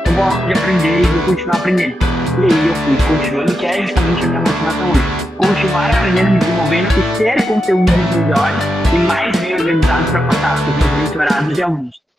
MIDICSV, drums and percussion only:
0, 0, Header, 1, 2, 480
1, 0, Start_track
1, 0, Tempo, 488599
1, 59, Time_signature, 4, 2, 24, 8
1, 11443, End_track
2, 0, Start_track
2, 0, Title_t, "Drums"
2, 59, Note_on_c, 9, 42, 89
2, 60, Note_on_c, 9, 36, 110
2, 157, Note_off_c, 9, 42, 0
2, 158, Note_off_c, 9, 36, 0
2, 299, Note_on_c, 9, 42, 58
2, 397, Note_off_c, 9, 42, 0
2, 540, Note_on_c, 9, 42, 85
2, 544, Note_on_c, 9, 38, 103
2, 638, Note_off_c, 9, 42, 0
2, 642, Note_off_c, 9, 38, 0
2, 780, Note_on_c, 9, 42, 65
2, 878, Note_off_c, 9, 42, 0
2, 1018, Note_on_c, 9, 42, 81
2, 1020, Note_on_c, 9, 36, 97
2, 1116, Note_off_c, 9, 42, 0
2, 1118, Note_off_c, 9, 36, 0
2, 1259, Note_on_c, 9, 42, 55
2, 1357, Note_off_c, 9, 42, 0
2, 1500, Note_on_c, 9, 42, 72
2, 1504, Note_on_c, 9, 38, 105
2, 1599, Note_off_c, 9, 42, 0
2, 1602, Note_off_c, 9, 38, 0
2, 1743, Note_on_c, 9, 42, 55
2, 1842, Note_off_c, 9, 42, 0
2, 1977, Note_on_c, 9, 42, 76
2, 1979, Note_on_c, 9, 36, 101
2, 2075, Note_off_c, 9, 42, 0
2, 2077, Note_off_c, 9, 36, 0
2, 2224, Note_on_c, 9, 42, 51
2, 2322, Note_off_c, 9, 42, 0
2, 2460, Note_on_c, 9, 42, 75
2, 2464, Note_on_c, 9, 38, 107
2, 2558, Note_off_c, 9, 42, 0
2, 2562, Note_off_c, 9, 38, 0
2, 2702, Note_on_c, 9, 42, 60
2, 2801, Note_off_c, 9, 42, 0
2, 2941, Note_on_c, 9, 36, 101
2, 2944, Note_on_c, 9, 42, 82
2, 3040, Note_off_c, 9, 36, 0
2, 3042, Note_off_c, 9, 42, 0
2, 3183, Note_on_c, 9, 42, 55
2, 3281, Note_off_c, 9, 42, 0
2, 3416, Note_on_c, 9, 42, 78
2, 3419, Note_on_c, 9, 38, 104
2, 3514, Note_off_c, 9, 42, 0
2, 3518, Note_off_c, 9, 38, 0
2, 3655, Note_on_c, 9, 42, 62
2, 3754, Note_off_c, 9, 42, 0
2, 3785, Note_on_c, 9, 38, 30
2, 3883, Note_off_c, 9, 38, 0
2, 3896, Note_on_c, 9, 36, 105
2, 3897, Note_on_c, 9, 42, 86
2, 3995, Note_off_c, 9, 36, 0
2, 3996, Note_off_c, 9, 42, 0
2, 4140, Note_on_c, 9, 42, 51
2, 4238, Note_off_c, 9, 42, 0
2, 4379, Note_on_c, 9, 42, 92
2, 4383, Note_on_c, 9, 38, 101
2, 4477, Note_off_c, 9, 42, 0
2, 4481, Note_off_c, 9, 38, 0
2, 4616, Note_on_c, 9, 42, 63
2, 4715, Note_off_c, 9, 42, 0
2, 4857, Note_on_c, 9, 36, 106
2, 4861, Note_on_c, 9, 42, 85
2, 4955, Note_off_c, 9, 36, 0
2, 4959, Note_off_c, 9, 42, 0
2, 5098, Note_on_c, 9, 42, 56
2, 5196, Note_off_c, 9, 42, 0
2, 5338, Note_on_c, 9, 42, 79
2, 5342, Note_on_c, 9, 38, 103
2, 5436, Note_off_c, 9, 42, 0
2, 5440, Note_off_c, 9, 38, 0
2, 5580, Note_on_c, 9, 42, 54
2, 5678, Note_off_c, 9, 42, 0
2, 5820, Note_on_c, 9, 36, 106
2, 5821, Note_on_c, 9, 42, 79
2, 5918, Note_off_c, 9, 36, 0
2, 5919, Note_off_c, 9, 42, 0
2, 6062, Note_on_c, 9, 42, 50
2, 6160, Note_off_c, 9, 42, 0
2, 6298, Note_on_c, 9, 42, 77
2, 6302, Note_on_c, 9, 38, 104
2, 6397, Note_off_c, 9, 42, 0
2, 6400, Note_off_c, 9, 38, 0
2, 6539, Note_on_c, 9, 42, 52
2, 6637, Note_off_c, 9, 42, 0
2, 6780, Note_on_c, 9, 42, 78
2, 6781, Note_on_c, 9, 36, 97
2, 6878, Note_off_c, 9, 42, 0
2, 6879, Note_off_c, 9, 36, 0
2, 7020, Note_on_c, 9, 42, 56
2, 7118, Note_off_c, 9, 42, 0
2, 7259, Note_on_c, 9, 42, 71
2, 7263, Note_on_c, 9, 38, 111
2, 7358, Note_off_c, 9, 42, 0
2, 7362, Note_off_c, 9, 38, 0
2, 7497, Note_on_c, 9, 42, 58
2, 7595, Note_off_c, 9, 42, 0
2, 7735, Note_on_c, 9, 42, 82
2, 7737, Note_on_c, 9, 36, 96
2, 7833, Note_off_c, 9, 42, 0
2, 7836, Note_off_c, 9, 36, 0
2, 7974, Note_on_c, 9, 42, 50
2, 8072, Note_off_c, 9, 42, 0
2, 8214, Note_on_c, 9, 42, 88
2, 8218, Note_on_c, 9, 38, 112
2, 8312, Note_off_c, 9, 42, 0
2, 8316, Note_off_c, 9, 38, 0
2, 8455, Note_on_c, 9, 42, 65
2, 8553, Note_off_c, 9, 42, 0
2, 8690, Note_on_c, 9, 42, 84
2, 8695, Note_on_c, 9, 36, 98
2, 8789, Note_off_c, 9, 42, 0
2, 8793, Note_off_c, 9, 36, 0
2, 8934, Note_on_c, 9, 42, 64
2, 9032, Note_off_c, 9, 42, 0
2, 9172, Note_on_c, 9, 42, 83
2, 9176, Note_on_c, 9, 38, 100
2, 9270, Note_off_c, 9, 42, 0
2, 9274, Note_off_c, 9, 38, 0
2, 9413, Note_on_c, 9, 42, 59
2, 9512, Note_off_c, 9, 42, 0
2, 9652, Note_on_c, 9, 42, 80
2, 9656, Note_on_c, 9, 36, 99
2, 9750, Note_off_c, 9, 42, 0
2, 9754, Note_off_c, 9, 36, 0
2, 9892, Note_on_c, 9, 42, 53
2, 9990, Note_off_c, 9, 42, 0
2, 10136, Note_on_c, 9, 42, 82
2, 10139, Note_on_c, 9, 38, 101
2, 10234, Note_off_c, 9, 42, 0
2, 10238, Note_off_c, 9, 38, 0
2, 10379, Note_on_c, 9, 42, 57
2, 10477, Note_off_c, 9, 42, 0
2, 10619, Note_on_c, 9, 36, 108
2, 10620, Note_on_c, 9, 42, 76
2, 10718, Note_off_c, 9, 36, 0
2, 10718, Note_off_c, 9, 42, 0
2, 10862, Note_on_c, 9, 42, 58
2, 10960, Note_off_c, 9, 42, 0
2, 11099, Note_on_c, 9, 42, 79
2, 11103, Note_on_c, 9, 38, 105
2, 11197, Note_off_c, 9, 42, 0
2, 11201, Note_off_c, 9, 38, 0
2, 11343, Note_on_c, 9, 42, 56
2, 11441, Note_off_c, 9, 42, 0
2, 11443, End_track
0, 0, End_of_file